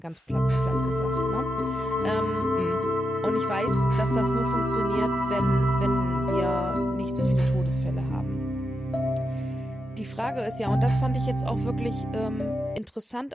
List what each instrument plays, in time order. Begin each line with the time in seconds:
0.29 felt piano C2, clarinet A4, oboe E5, flute section C6
0.73 felt piano C4 A4
1.15 felt piano E4 A4
1.58 felt piano C4 A4
2.00 felt piano G2
2.42 felt piano C4 A4
2.82 felt piano E4 A4
3.25 felt piano C4 A4
3.67 felt piano C2, clarinet G4, oboe E5, flute section B5
4.10 felt piano B3 G4
4.53 felt piano E4 G4
4.95 felt piano B3 G4
5.39 felt piano C2
5.83 felt piano B3 G4
6.28 felt piano E4 G4 D5
6.74 felt piano B3 G4
7.18 felt piano C2 C5, cello section C3
8.08 felt piano G2
8.93 felt piano E5
10.23 felt piano F5
10.66 felt piano C2 G5, cello section C3
11.51 felt piano G2
12.40 felt piano D5